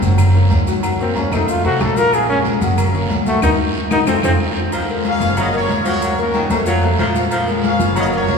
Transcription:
0.02 F#1 F#3 F#4 F#5, high conga, short guiro, maracas
0.18 high conga, low conga, low agogo, long guiro, claves, maracas
0.34 A#3 A#4 C#5, high conga, maracas
0.50 D#2, high conga, low timbale, low agogo, short guiro, maracas
0.67 F#3 F#4 F#5, high conga, short guiro, maracas
0.83 F#3 F#4 F#5, high conga, low agogo, long guiro, claves, maracas
1.00 A#3 C4 A#4 C#5, high conga, maracas
1.16 C#4, high conga, low timbale, low agogo, short guiro, maracas
1.32 F2 A3 D#4 A4 C5, high conga, low agogo, short guiro, claves, maracas
1.48 F4, high conga, long guiro, maracas
1.64 C2 A3 F#4 A4 C5, high conga, low agogo, maracas
1.80 A#1 A4, high conga, low timbale, low agogo, short guiro, claves, maracas
1.97 F3 F4 A#4 F5, high conga, short guiro, maracas
2.13 G#4, high conga, low agogo, long guiro, claves, maracas
2.30 G#3 C#4 G#4 A#4, high conga, maracas
2.45 high conga, low timbale, low agogo, short guiro, maracas
2.61 F#1 F#3 F#4 F#5, short guiro, maracas
2.78 high conga, low conga, low agogo, long guiro, claves, maracas
2.94 A#3 A#4 C#5, high conga, low conga, maracas
3.09 D#2, high conga, low timbale, low agogo, short guiro, maracas
3.26 F#3 A3 F#4 F#5, high conga, short guiro, maracas
3.42 D#2 D#4 F#4 A#4, high conga, high timbale, long guiro, claves, maracas
3.91 D#2 D#4 F#4 A#4, high conga, high timbale, long guiro, claves, maracas
4.07 F2 C4 F4 A4 C5, high conga, high timbale, long guiro, claves, maracas
4.23 F2 C4 F4 A4 C5, high conga, high timbale, long guiro, claves, maracas
4.72 F3, high conga, low agogo, long guiro, maracas
4.89 G#3 G#4 A#4, high conga, maracas
5.05 G#4 C#5 F5, high conga, low timbale, low agogo, short guiro, maracas
5.20 F#1 F3 F4 F5, high conga, short guiro, maracas
5.36 F#3 A#4 D#5, high conga, low conga, low agogo, long guiro, maracas
5.53 A#3 F4 A#4 C#5, high conga, maracas
5.69 D#2, high conga, low timbale, low agogo, short guiro, maracas
5.85 F3 F#3 F#4 A#4 C#5 F#5, high conga, short guiro, maracas
6.02 F#3 F#4 F#5, high conga, low agogo, long guiro, maracas
6.18 A#3 C#4 F#4 A#4 C#5, high conga, maracas
6.34 D#3, high conga, low timbale, low agogo, short guiro, maracas
6.50 F2 A3 A4 C5, high conga, low agogo, short guiro, maracas
6.66 F3 F#3 F4 F5, high conga, long guiro, maracas
6.83 A3 A4 C5, high conga, low agogo, maracas
6.99 A#1 F3, high conga, low timbale, low agogo, short guiro, maracas
7.15 F3 F4 F5, high conga, short guiro, maracas
7.31 F3, high conga, low agogo, long guiro, maracas
7.48 G#3 G#4 A#4, high conga, maracas
7.63 G#4 C#5 F5, high conga, low timbale, low agogo, short guiro, maracas
7.79 F#1 F3 F4 F5, high conga, short guiro, maracas
7.96 F#3 A#4 D#5, high conga, low conga, low agogo, long guiro, maracas
8.12 A#3 F4 A#4 C#5, high conga, maracas
8.28 D#2, high conga, low timbale, low agogo, short guiro, maracas

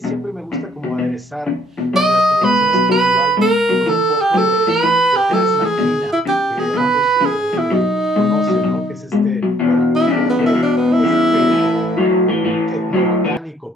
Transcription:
0.04 E2 B2
0.52 E2 C#3
0.84 E2 B2
0.98 E2 B2
1.47 E2 C#3
1.77 E2 B2
1.94 B2 F#3 D#5
2.41 B2 G#3 B4
2.73 B2 F#3
2.89 B2 F#3 B4
3.37 B2 G#3
3.42 A#4
3.69 B2 F#3
3.86 A2 E3 A4
4.21 G4
4.34 A2 F#3 A4
4.67 A2 E3 B4
4.83 A2 E3
5.16 G4
5.31 A2 F#3 A4
5.62 A2 E3
5.66 G#4
5.78 E2 B2
6.13 E4
6.25 E2 C#3 G4
6.57 E2 B2 G#4
6.73 E2 B2 B4
7.21 E2 C#3
7.25 G#4
7.53 E2 B2
7.58 E4
7.70 B2 F#3 D#4
8.16 B2 G#3
8.47 B2 F#3
8.64 B2 F#3
9.12 B2 G#3
9.43 B2 F#3
9.59 E2 B2
9.96 E4
10.07 E2 C#3
10.12 D4
10.30 B3
10.39 E2 B2
10.46 E4
10.55 E2 B2
10.63 D4
10.78 B3
10.93 E4
11.03 E2 C#3
11.33 E2 B2
11.50 A2 E3
11.97 A2 F#3
12.28 A2 E3
12.44 A2 E3
12.93 A2 F#3
13.25 A2 E3

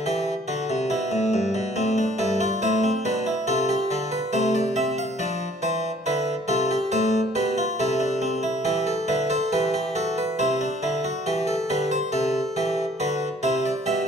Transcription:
0.06 E3 G4
0.48 D3 F#4
0.70 C3
0.90 B2 E4
1.12 A2
1.34 G2
1.55 B2
1.76 A2 C4
1.98 D4
2.19 G2 E4 A4
2.40 F4 D5
2.62 A2 E4 C5
2.84 C4
3.05 B2 D4 B4
3.26 E4
3.47 C3 F4 A4
3.69 G4
3.91 D3 A4
4.12 B4
4.33 C3 A3 C5
4.55 D5
4.76 C4 E5
4.98 F5
5.19 F3 D4 D5
5.62 E3 C5
6.06 D3 E4 B4
6.48 C3 F4 A4
6.71 G4
6.92 A2 A4 C5
7.35 B2 G4 B4
7.58 F4
7.80 C3 E4 A4
8.00 D4
8.22 C4
8.43 E4
8.65 E3 E4 G4
8.87 A4
9.08 D3 E4 B4
9.30 A4 C5
9.52 E3 G4 B4
9.74 G4
9.95 F#4 A4
10.18 B4
10.39 C3 E4 C5
10.61 D4
10.83 D3 E4
11.04 F#4
11.26 E3 G4
11.47 A4
11.70 D3 G4 B4
11.91 C5
12.12 C3 A4
12.56 E3 G4
13.00 D3 F#4 B4
13.43 C3 E4 C5
13.65 D5
13.86 B2 G4 E5

